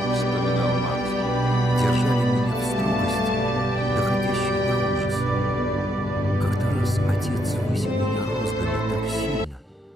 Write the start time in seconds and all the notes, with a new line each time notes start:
Already playing: G4 D5
0.00 B1 B2 G3 B3 D4 B4 D5 G5
0.21 G3 B3 G4 B4
0.41 B3 D4 B4 D5
0.62 G3 B3 G4 B4
0.82 B3 D4 B4 D5
1.03 G3 B3 G4 B4
1.22 B1 B2 B3 D4 B4 D5 G5 B5
1.44 G3 B3 G4 B4
1.63 B3 D4 B4 D5
1.85 G3 B3 G4 B4
2.06 B3 D4 B4 D5
2.26 G3 B3 G4 B4
2.47 B1 G2 B2 A3 B3 D4 G4 B4 D5 F5 A5
2.55 G2
2.63 G2
2.68 G2 G3 B3 G4 B4
2.78 G2
2.86 G2 B4 D5
2.92 G2 B3 D4
3.01 G2
3.09 G2 G4 B4
3.14 G2 G3 B3
3.24 G2
3.33 G2 B3 D4 B4 D5
3.40 G2
3.48 G2
3.56 G2 G3 B3 G4 B4
3.65 G2
3.72 G2
3.77 B1 B2 G3 B3 D4 B4 D5 G5
3.81 G2
3.89 G2
3.96 G2 G4 B4
4.01 G2 G3 B3
4.12 G2
4.20 G2 B3 D4 B4 D5
4.26 G2
4.34 G2
4.43 G2 G3 B3 G4 B4
4.49 G2
4.58 G2
4.65 G2 B3 D4 B4 D5
4.73 G2
4.81 G2
4.87 G2 G3 B3 G4 B4
4.98 G2
5.06 G2 B4
5.10 B1 G2 B2 D3 B3 D4 B4 D5
5.22 G2
5.30 G2 G3 B3 G4 B4
5.38 G2
5.46 G2
5.55 G2 B3 D4 B4 D5
5.65 G2
5.73 G2
5.77 G3 B3 G4 B4
5.82 G2
5.90 G2
5.98 G2 B3 D4 D5
6.02 B4
6.07 G2
6.16 G2
6.24 G2 G3 B3 G4 B4
6.32 G2
6.40 G2
6.48 B1 G2 B2 B3 D4 B4 D5
6.57 G2
6.65 G2
6.71 G2 G3 B3 G4 B4
6.80 G2
6.88 G2
6.93 G2 B3 D4 B4 D5
7.04 G2
7.13 G2 G3 B3 G4 B4
7.21 G2
7.30 G2
7.38 G2 B3 D4 B4 D5
7.45 G2
7.53 G2
7.61 G2 G3 B3 G4 B4
7.68 G2
7.81 A1 A2 A3 C4 A4 C5
8.26 D4
8.65 A3 E4 A4 E6
9.07 E4 E5